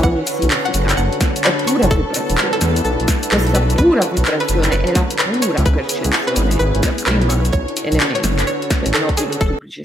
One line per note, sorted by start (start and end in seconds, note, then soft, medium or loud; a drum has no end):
0.00 0.16 B1 loud
0.00 2.58 D3 medium
0.00 1.87 C#4 medium
0.00 5.38 D4 medium
0.00 0.42 E4 medium
0.00 1.89 F#4 medium
0.00 5.38 A4 medium
0.00 9.59 B4 medium
0.00 1.91 C#5 medium
0.00 0.23 F#5 loud
0.00 kick loud
0.00 shaker soft
0.17 5.42 A5 medium
0.27 open hi-hat loud
0.27 shaker medium
0.42 0.49 B1 loud
0.42 closed hi-hat medium
0.42 shaker soft
0.50 clap loud
0.50 shaker soft
0.65 0.82 F#5 medium
0.65 closed hi-hat medium
0.74 0.94 F#1 loud
0.74 open hi-hat medium
0.74 shaker medium
0.89 clap medium
0.89 closed hi-hat medium
0.89 shaker soft
0.97 1.09 F#1 loud
0.97 1.13 F#5 medium
0.97 shaker soft
1.13 closed hi-hat soft
1.21 kick loud
1.21 snare medium
1.21 open hi-hat loud
1.21 shaker medium
1.36 closed hi-hat medium
1.36 shaker soft
1.44 1.59 B5 medium
1.44 clap loud
1.44 shaker soft
1.59 closed hi-hat soft
1.67 1.83 C#6 medium
1.67 open hi-hat medium
1.67 shaker medium
1.82 1.89 F#1 medium
1.82 closed hi-hat medium
1.82 shaker soft
1.90 2.03 E1 loud
1.90 3.53 B3 medium
1.90 4.25 E4 medium
1.90 5.39 F#4 medium
1.90 2.11 A4 loud
1.90 kick loud
1.90 shaker soft
2.14 open hi-hat loud
2.14 shaker medium
2.29 2.36 E1 loud
2.29 closed hi-hat medium
2.29 shaker soft
2.38 clap loud
2.38 shaker soft
2.53 2.70 A4 loud
2.53 closed hi-hat medium
2.61 2.81 E2 medium
2.61 3.55 D5 medium
2.61 snare medium
2.61 open hi-hat medium
2.61 shaker medium
2.76 closed hi-hat medium
2.76 shaker soft
2.84 2.97 B1 loud
2.84 3.00 A4 medium
2.84 shaker soft
3.00 3.06 B1 medium
3.00 closed hi-hat medium
3.08 kick loud
3.08 snare medium
3.08 open hi-hat loud
3.08 shaker medium
3.23 closed hi-hat medium
3.23 shaker soft
3.31 3.76 B1 medium
3.31 3.47 A4 medium
3.31 clap loud
3.31 shaker soft
3.47 closed hi-hat soft
3.55 5.43 D3 medium
3.55 9.37 C#4 medium
3.55 3.70 B4 medium
3.55 open hi-hat medium
3.55 shaker medium
3.70 closed hi-hat medium
3.70 shaker soft
3.76 3.90 B1 loud
3.76 3.98 B4 loud
3.76 9.41 C#5 medium
3.76 kick loud
3.76 shaker soft
4.02 open hi-hat loud
4.02 shaker medium
4.17 4.24 B1 medium
4.17 closed hi-hat medium
4.17 shaker soft
4.25 clap loud
4.25 shaker soft
4.40 4.57 B4 loud
4.40 closed hi-hat medium
4.49 4.69 F#1 loud
4.49 open hi-hat medium
4.49 shaker medium
4.64 clap medium
4.64 closed hi-hat medium
4.64 shaker soft
4.72 4.84 F#1 medium
4.72 4.87 B4 medium
4.72 shaker soft
4.87 closed hi-hat medium
4.95 kick loud
4.95 snare medium
4.95 open hi-hat loud
4.95 shaker medium
5.10 closed hi-hat medium
5.10 shaker soft
5.19 5.35 B4 medium
5.19 clap loud
5.19 shaker soft
5.34 closed hi-hat soft
5.42 7.28 B3 medium
5.42 7.28 E4 medium
5.42 8.17 E4 medium
5.42 7.28 G#4 medium
5.42 5.58 C#5 medium
5.42 open hi-hat medium
5.42 shaker medium
5.57 5.64 C#2 medium
5.57 closed hi-hat medium
5.57 shaker soft
5.65 5.78 C#2 loud
5.65 5.86 B4 loud
5.65 kick loud
5.65 shaker soft
5.89 open hi-hat loud
5.89 shaker medium
6.04 6.11 C#2 medium
6.04 closed hi-hat medium
6.04 shaker soft
6.13 clap loud
6.13 shaker soft
6.27 6.45 B4 medium
6.27 7.30 G#5 medium
6.27 closed hi-hat medium
6.36 6.56 G#1 medium
6.36 open hi-hat loud
6.36 shaker medium
6.51 closed hi-hat medium
6.51 shaker soft
6.59 6.72 G#1 loud
6.59 6.75 B4 medium
6.59 shaker soft
6.75 6.81 G#1 medium
6.75 closed hi-hat medium
6.83 kick loud
6.83 snare medium
6.83 open hi-hat loud
6.83 shaker medium
6.98 closed hi-hat medium
6.98 shaker soft
7.06 7.51 B1 medium
7.06 7.22 B4 medium
7.06 clap loud
7.06 shaker soft
7.22 closed hi-hat soft
7.29 9.59 D3 medium
7.29 9.59 D4 medium
7.29 9.59 F#4 medium
7.29 9.59 A4 medium
7.29 7.45 C#5 medium
7.29 open hi-hat medium
7.29 shaker medium
7.45 closed hi-hat medium
7.45 shaker soft
7.53 7.65 B1 loud
7.53 7.73 C#5 loud
7.53 kick loud
7.53 shaker soft
7.68 closed hi-hat soft
7.77 open hi-hat loud
7.77 shaker medium
7.92 7.98 B1 loud
7.92 closed hi-hat medium
7.92 shaker soft
8.00 clap loud
8.00 shaker soft
8.15 8.32 C#5 loud
8.15 closed hi-hat medium
8.23 8.44 F#1 medium
8.23 9.59 A5 medium
8.23 snare medium
8.23 open hi-hat loud
8.23 shaker medium
8.39 clap medium
8.39 closed hi-hat medium
8.39 shaker soft
8.47 8.63 C#5 medium
8.47 shaker soft
8.62 closed hi-hat medium
8.70 kick loud
8.70 snare medium
8.70 open hi-hat loud
8.70 shaker medium
8.86 8.92 A1 medium
8.86 closed hi-hat medium
8.86 shaker soft
8.94 9.09 A4 medium
8.94 clap loud
8.94 shaker soft
9.09 kick medium
9.09 closed hi-hat soft
9.17 9.33 G#4 medium
9.17 open hi-hat loud
9.17 shaker medium
9.32 closed hi-hat medium
9.32 shaker soft
9.41 9.53 E1 loud
9.41 9.59 B3 medium
9.41 9.59 E4 medium
9.41 9.59 A4 loud
9.41 kick loud
9.41 shaker soft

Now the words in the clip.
ogni significato, è pura vibrazione. Questa pura vibrazione è la pura percezione, il primo elemento del nobile o duplice